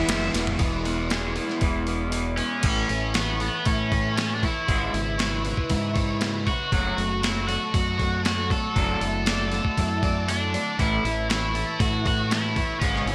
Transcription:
Already playing: E3 E4 B4 E5 G#5 E6
0.07 F#1 E3 G#3 B3 E4, snare, ride
0.33 E1 B3, snare, ride
0.47 floor tom
0.57 E1 E3 G#3 B3 E4, kick, open hi-hat
0.85 B3, open hi-hat
1.10 G#4, snare, open hi-hat
1.36 E4, open hi-hat
1.49 snare
1.61 E1 E3, kick, open hi-hat
1.87 B3, open hi-hat
2.12 E3, open hi-hat
2.38 B3 C#4, open hi-hat
2.62 A1 A2 E3 A3 B4 A5 C#6, kick, open hi-hat, crash
2.67 C#4
2.88 A1 A2 E3 E4, open hi-hat
3.14 A2 E3 B3 C#5, snare, open hi-hat
3.40 A2 E3 B3 A4, open hi-hat
3.65 A2 E3 C#4 E4, kick, open hi-hat
3.92 A2 E3 C#5, kick, open hi-hat
4.16 A2 E3 C#4 A4, snare, open hi-hat
4.35 D4
4.42 A2 E3 E4 C#5, kick, open hi-hat
4.67 G#1 G#2 C#3 G#3 B4 E5, kick, open hi-hat
4.93 G#1 G#2 C#3 E4, open hi-hat
5.18 G#2 C#3 C#5, snare, open hi-hat
5.44 G#2 C#3 B4, open hi-hat
5.57 kick
5.69 G#2 C#3 E4, kick, open hi-hat
5.94 G#2 C#3 C#5, kick, open hi-hat
6.21 G#2 C#3 B4, snare, open hi-hat
6.46 G#2 C#3 F#4 C#5, kick, open hi-hat
6.72 F#1 F#3 A3 C#4 F#4 A4 F#5, kick, open hi-hat
6.97 F#1 F#3 A3 F#4, open hi-hat
7.22 F#3 A3 E4 C#5, snare, open hi-hat
7.47 F#3 A3 F#4 A4, open hi-hat
7.73 F#2 F#3 A3 F#4, kick, open hi-hat
7.98 F#3 A3 C#5, kick, open hi-hat
8.23 F#3 A3 F#4 A4, snare, open hi-hat
8.50 F#3 A3 A4 C#5, kick, open hi-hat
8.74 F#1 F#3 A3 D4 D5 E6, kick, open hi-hat
9.00 F#1 F#3 A3 E4, open hi-hat
9.26 F#3 A3 D5, snare, open hi-hat
9.51 F#3 A3 A4, snare, open hi-hat
9.65 kick
9.77 F#2 F#3 A3 E4, kick, open hi-hat
10.02 F#3 A3 D5, kick, open hi-hat
10.27 F#3 A3 D4 A4, open hi-hat
10.54 F#3 A3 D5, open hi-hat
10.79 A1 A2 E3 A3 E4 B4 A5 C#6, kick, open hi-hat
11.04 A1 A2 E3 E4, open hi-hat
11.29 A2 E3 E4 C#5, snare, open hi-hat
11.54 A2 E3 A4, open hi-hat
11.80 A2 E3 E4 F#4, kick, open hi-hat
12.05 A2 E3 F#4 C#5, kick, open hi-hat
12.30 A2 E3 E4 A4, snare, open hi-hat
12.56 A2 E3 C#5, kick, open hi-hat
12.80 G#1 G#2 C#3 G#3 C#4 E5, kick, open hi-hat
12.96 snare
13.06 G#1 G#2 C#3 E4, open hi-hat

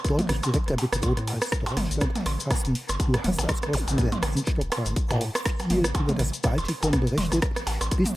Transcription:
0.04 kick, cross-stick, closed hi-hat, cabasa
0.19 closed hi-hat, mid tom, cabasa
0.29 A1, cross-stick, open hi-hat
0.43 closed hi-hat, percussion blips, cabasa
0.54 kick, closed hi-hat, cabasa
0.68 E1, cross-stick, closed hi-hat, cabasa
0.78 open hi-hat, percussion blips
0.93 G1, cross-stick, closed hi-hat, cabasa
1.02 kick, closed hi-hat, percussion blips, cabasa
1.17 A2, cross-stick, closed hi-hat, cabasa
1.27 open hi-hat, percussion blips
1.42 cross-stick, closed hi-hat, cabasa
1.52 kick, cross-stick, closed hi-hat, cabasa
1.66 closed hi-hat, percussion blips, cabasa
1.77 G1, cross-stick, open hi-hat, mid tom
1.91 A1, closed hi-hat, cabasa
2.01 kick, cross-stick, closed hi-hat, cabasa
2.15 closed hi-hat, mid tom, cabasa, percussion blips
2.26 A1, cross-stick, open hi-hat, percussion blips
2.40 closed hi-hat, cabasa
2.51 kick, cross-stick, closed hi-hat, cabasa, percussion blips
2.65 E1, closed hi-hat, cabasa
2.75 open hi-hat
2.89 G1, cross-stick, closed hi-hat, percussion blips, cabasa
3.00 kick, closed hi-hat, cabasa, percussion blips
3.14 cross-stick, closed hi-hat, cabasa
3.24 E1, open hi-hat, mid tom
3.39 A1, cross-stick, closed hi-hat, cabasa, percussion blips
3.49 kick, cross-stick, closed hi-hat, percussion blips, cabasa
3.62 cross-stick, closed hi-hat, cabasa
3.73 A1, open hi-hat, zap
3.88 A1, closed hi-hat, cabasa, percussion blips
3.98 kick, cross-stick, closed hi-hat, cabasa
4.12 closed hi-hat, mid tom, percussion blips, cabasa
4.23 A1, cross-stick, open hi-hat, percussion blips
4.37 closed hi-hat, cabasa
4.47 kick, cross-stick, closed hi-hat, cabasa
4.61 E1, closed hi-hat, cabasa
4.72 cross-stick, open hi-hat, percussion blips
4.86 G1, closed hi-hat, cabasa
4.96 kick, closed hi-hat, cabasa
5.10 A2, cross-stick, closed hi-hat, cabasa, percussion blips
5.21 open hi-hat
5.35 cross-stick, closed hi-hat, percussion blips, cabasa
5.46 kick, cross-stick, closed hi-hat, cabasa
5.59 cross-stick, closed hi-hat, cabasa, percussion blips
5.70 G1, open hi-hat, mid tom
5.84 A1, cross-stick, closed hi-hat, cabasa
5.95 kick, closed hi-hat, percussion blips, cabasa
6.09 closed hi-hat, mid tom, cabasa
6.19 A1, cross-stick, open hi-hat
6.33 closed hi-hat, cabasa
6.43 kick, cross-stick, closed hi-hat, cabasa, percussion blips
6.58 E1, closed hi-hat, percussion blips, cabasa
6.68 cross-stick, open hi-hat
6.83 G1, closed hi-hat, cabasa, percussion blips
6.93 kick, cross-stick, closed hi-hat, cabasa
7.07 closed hi-hat, cabasa
7.18 E1, open hi-hat, mid tom, percussion blips
7.32 A1, cross-stick, closed hi-hat, cabasa, percussion blips
7.42 kick, cross-stick, closed hi-hat, cabasa
7.56 cross-stick, closed hi-hat, cabasa
7.67 A1, open hi-hat, percussion blips
7.81 A1, cross-stick, closed hi-hat, percussion blips, cabasa
7.91 kick, cross-stick, closed hi-hat, cabasa
8.06 closed hi-hat, mid tom, cabasa

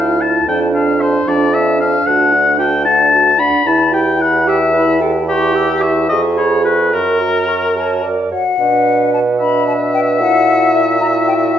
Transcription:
Already playing: D2 E4 F4 F5 A5
0.21 F4 A5
0.47 F2 D4 G5 A5
0.73 D4 F5 A5
0.99 D4 C5 A5
1.26 F2 D4 D5 A5
1.53 D4 E5 A5
1.80 D4 F5 A5
2.06 D2 F#4 F#5 A5
2.33 D4 F#5
2.59 F#4 G5 A5
2.85 D4 F#5 A5
3.12 F#4 A5
3.39 D4 F#5 B5
3.66 E2 E4 A5 B5
3.93 G4 G5
4.20 E4 F#5 B5
4.46 G4 E5 G5
4.73 E4 B4 B5
5.00 G4 A4 G5
5.27 E4 G4 C#6
5.55 G4 E6
5.82 E4 E5 C#6
6.09 F2 G#4 D#5 C#6
6.37 F4 C#5 B5
6.65 G#4 B4 C#6
6.93 F#2 A#4 C#6
7.21 F#4 A#5
7.48 A#4 C#6
7.76 F#4 C#5 A5
8.03 A#4 D5
8.31 F#4 C#5 F#5
8.58 B2 D4 B4
9.14 A5
9.38 D4 B4 E5 B5
9.67 A5
9.94 G5
10.20 A#2 E4 F#4 F#5
10.74 E5
11.00 E4 F#4 A#5
11.27 G5
11.54 F#5

